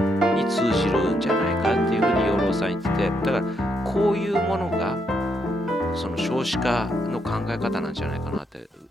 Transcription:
grand piano
Already playing: G2 D4 G4 A#4 D5
0.21 F4 A#4 D5 F5
0.32 G3 A#3 F4
0.58 E4 E5
0.70 C2 E3 D4 A4 A#4 D5
0.93 C4 G4 A4 C5
1.06 A3 A#3 C4 D4 E4
1.29 E4 A4 C5 E5
1.40 F2
1.65 G4 G5
1.76 F3 A3 E4
2.02 F4 A4 C5 F5
2.12 C2 E5
2.16 E4 A4 C5
2.39 D4 D5
2.49 F3 A3 E4
2.85 C2 E3
3.22 F3 A3 E4
3.58 C2
3.96 F3 A3 E4
4.33 F2 A4 F5
4.71 F3 A3 E4 A4 E5
5.08 C2 E4 C5
5.44 F3 A3 E4
5.68 D4 B4
5.80 E2
6.17 F3 G#3 D4 E4
6.53 B1 B2
6.90 F3 G#3 D4 E4
7.25 A1
7.61 G3 A3 C4
7.97 E1
8.32 G3 A3 C4

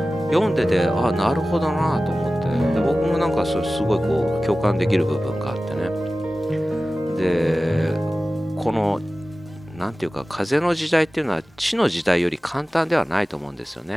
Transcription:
harp
Already playing: G#2 D#3 G#3 A#3 G#4 A#4 C5 G5
0.12 C5
0.29 A#4
0.47 D#3
0.61 F2 D#5
0.78 G5
0.96 D#5
1.13 G#4
1.29 G5
1.44 D#5
1.62 G#4
1.78 C3
1.94 G#3 G5
2.10 D#5
2.26 G#4
2.44 C3
2.60 D#2 C#5
2.76 F5
2.94 C#5
3.10 G#4
3.28 F5
3.47 C#5
3.66 G#4
3.83 A#2
4.03 G#3 F5
4.22 C#5
4.42 G#4
4.64 A#2
4.85 G#2 C5
5.09 D#5
5.32 C5
5.53 A#4
5.75 D#4 D#5
6.01 C5
6.24 A#4
6.49 D#3
6.71 A#3 D#5
6.96 C5
7.22 A#4
7.45 D#3
7.68 G#2
7.73 D#3 C4
7.83 D#4
7.87 G#4
7.92 C5

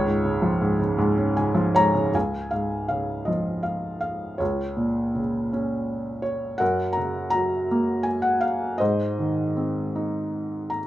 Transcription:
felt piano
Already playing: C#2 F4 C#5
0.06 G#2
0.25 C#3
0.42 F3
0.61 G#2
0.80 C#3
0.98 G#2
1.17 C#4
1.37 C#3 G#5
1.55 F3
1.75 G#2 C#5 A#5
1.94 C#3
2.13 C#2 F5 G#5
2.51 G#2 F5
2.88 C#3 F5
3.25 F3 D#5
3.63 F5
4.01 F5
4.38 C#2 F4 C#5
4.77 A#2
5.15 C#3
5.53 C#4
6.22 C#5
6.58 F#2 A#4 F#5
6.93 A#5
6.97 C#3
7.30 A#5
7.34 F#3
7.71 A#3
8.03 G#5
8.22 F#5
8.41 F5
8.78 G#2 C5 D#5
9.19 D#3
9.57 C4
9.95 D#4
10.70 A#5

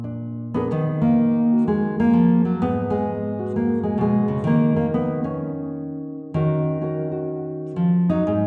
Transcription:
nylon-string guitar
Already playing: A#2
0.04 D4
0.54 B3 D4 G#4 A#4
0.71 D#3 B3
1.02 A#3
1.52 F#4
1.68 G#3
2.00 A#3
2.13 F3
2.45 F#3
2.62 G#2 B3
2.90 G#3
3.39 F#4
3.56 A#3
3.83 G#3
3.98 B2 G#3
4.28 C#3
4.44 D#3 A#3
4.76 A#3
4.94 B3
5.24 C#4
6.34 D#3 C#4 F#4 A#4
6.81 C#4 F#4 A#4
7.12 F#4
7.76 F3
8.10 F#3 D#4
8.27 G#2 G#3

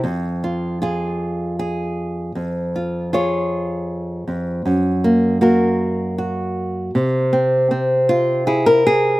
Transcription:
nylon-string guitar
0.04 F2
0.44 F4
0.82 F4 G#4
1.59 G#4
2.35 F2
2.76 F4
3.13 F4 G#4 C#5
4.28 F2
4.66 F#2
5.04 A#3
5.41 A#3 F#4 A#4
6.18 F#4
6.95 C3
7.33 C4
7.71 C4
8.09 F4
8.47 E4 G#4
8.66 A#4
8.87 G#4

